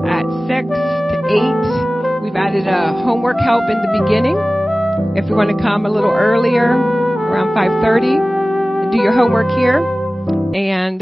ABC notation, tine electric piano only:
X:1
M:4/4
L:1/16
Q:"Swing 16ths" 1/4=91
K:Am
V:1 name="Tine electric piano"
[E,A,B,C^FG]6 z2 [E,A,B,CG]4- [E,A,B,CG] z [E,A,B,CG]2 | [F,G,B,DG]6 z2 [G,,E,G,CG]4- [G,,E,G,CG] z [G,,E,G,B,CD]2 | [E,G,A,CG]6 z2 [E,A,B,C^FG]4- [E,A,B,CFG] z [E,A,B,CG]2 | [F,G,A,B,DG]6 z2 [G,,E,G,CG]4- [G,,E,G,CG] z [G,,E,G,B,CE]2 |]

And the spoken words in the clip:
at 6 to 8 We've added a homework help in the beginning. If you want to come a little earlier, around 5:30, and do your homework here, and